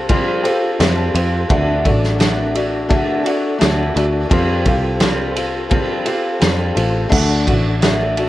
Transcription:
Already playing: C2 F4 G4 A4 C5 F5
0.09 F3 G3 C4 F4 A4, kick, ride
0.43 C4 F4 G4 A4 C5 F5, ride
0.79 F2 G3 C4 F4 A4 E5, snare, ride
0.97 A5
1.14 F2 C4 F4 A4, ride
1.48 D2 D3 A3 D4 F#4 A4 D5 F#5, kick, ride
1.84 A1 D4 F#4 A4 D5 F#5, kick, ride
2.04 snare
2.18 A3 D4 F#4 A4, snare, ride
2.54 D4 F#4 A4, ride
2.89 D3 A3 D4 F#4 A4, kick, ride
3.24 D4 F#4 A4 D5 F#5, ride
3.59 D2 A3 D4 F#4 A4, snare, ride
3.94 D2 D4 F#4 A4, ride
4.29 F2 F3 G3 C4 F4 G4 A4 C5 F5, kick, ride
4.65 C2 C4 F4 G4 A4 C5 F5, kick, ride
5.00 G3 C4 F4 A4, snare, ride
5.36 C4 F4 A4, ride
5.70 F3 G3 C4 F4 A4, kick, ride
6.05 C4 F4 G4 A4 C5 F5, ride
6.39 F2 G3 C4 F4 A4, snare, ride
6.75 A1 C4 F4 A4, ride
7.09 D2 D3 A3 D4 F#4 A4 D5, kick, crash
7.13 F#5
7.47 A1 D4 F#4 A4 D5 F#5, kick, ride
7.81 A3 D4 F#4 A4, snare, ride
8.17 D4 F#4 A4, ride

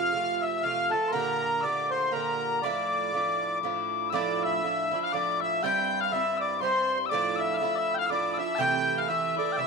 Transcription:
Already playing: C3 F3 A3 F4 F5
0.13 C3 F3 A3 F4
0.42 E5
0.63 C3 F3 A3 F4 F5
0.91 A3 F4 A4 A5
0.95 F3 A5
1.03 A5
1.08 A#4 C6
1.13 A#2 D3 G4 A#5
1.61 A#2 D3 D5 D6 E6
1.65 A3 G4
1.91 C5 C6
2.12 A#2 D3 A#4 A#5
2.16 G4
2.62 A2 F3 D4 E4 D5 D6
3.13 A2 F3 D4 E4
3.63 A2 F3 D4 E4
4.10 A2 F3 E6
4.14 D4 E4 D5 D6
4.43 E5
4.63 A2 F3 D4 E4
4.91 F3 D4 E4
5.04 F5
5.13 A2 F3 D4 E4 D5 D6
5.41 E5
5.62 G2 G3 C4 E4 G5
6.01 F5
6.12 G2 G3 C4 E4 E5
6.37 D5 D6 E6
6.61 G2 G3 C4 C5 C6
6.65 E4
7.06 D6 E6
7.11 A2 F3 D4 E4 D5
7.36 E5 E6
7.54 E5 F5
7.60 A2 F3 D4 E4
7.77 E5
7.94 G5
7.98 F5
8.06 A2 F3 D6 E6
8.11 D4 E4 D5
8.34 E4 E6
8.38 F3 D4 E5
8.55 C3 G5 A5
8.59 E3 A3 E4 G5
8.97 F5
9.07 C3 E3 A3 E4 E5
9.37 E3 A3 E4 D5
9.52 G5
9.57 C3 E3 A3 E5
9.61 E4

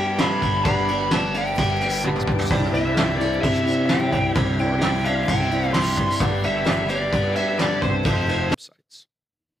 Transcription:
Already playing: G2 G3 B3 D4 G4 B4 D5 G5 D6
0.17 G2 D3 G3 B3 D4 G4 B5, snare, ride
0.42 G1, kick, ride
0.64 G1 G2 D3 G3 B3 D4 G4 B4 D5 A5 B5, kick, ride
0.88 G3 B3 D4 G4 B4 D5, ride
1.11 G2 D3 G3 B3 D4 G4 A5, snare, ride
1.34 G3 B3 D4 G4 B4 D5, ride
1.38 G5
1.57 G1 G3 B3 D4 G4, kick, ride
1.81 G3 B3 D4 G4, ride
2.03 G2 D3 G3 B3 D4 G4 B5, high tom
2.16 mid tom
2.27 G2 G5, kick
2.39 floor tom
2.50 C2 C3 G3 C4 D4 E4 C5 D5 E5 G5, kick, crash
2.72 C2 C4 D4 E4 C5 D5 E5, ride
2.97 C3 G3 C4 D4 E4, snare, ride
3.18 D4 E4 C5 D5, ride
3.22 C4
3.42 C3 G3 C4 D4 E5, kick, ride
3.46 E4
3.65 C4 D4 E4, ride
3.86 C3 G3 G5, snare, ride
3.90 C4 D4 E4
4.12 C2, kick, ride
4.35 C2 C3 G3 C4 D4 E4 C5 D5, kick, ride
4.58 C4 D4 E4 C5 D5 G5, ride
4.81 C3 G3 C4 D4 E4, snare, ride
5.04 C4 D4 E4 C5 D5 F5, ride
5.28 C2 G3 C4 D4 E4 G5, kick, ride
5.50 C4 D4 E4, ride
5.73 C3 G3 C4 D4 E4 C6, snare, ride
5.97 G2, kick, ride
6.20 G1 G2 D3 G3 B3 D4 G4 B4 D5 D6, kick, ride
6.43 G1 G3 B3 D4 G4 B4 D5 E5, ride
6.64 G2 D3 G3 B3 D4 G4, snare, ride
6.87 G3 B3 D4 G4 B4 D5, ride
6.91 D5
7.10 G2 G3 B3 D4 G4, kick, ride
7.33 G3 B3 D4 G4 E5, ride
7.57 G2 D3 G3 B3 D4 G4 D5, snare, ride
7.81 C2 C5, kick, ride
8.03 F1 F3 C4 D#4 F4 A4 D#5 F5 C6, kick, ride
8.25 C4 D#4 F4 A4 D#5, ride
8.50 F3 C4 D#4

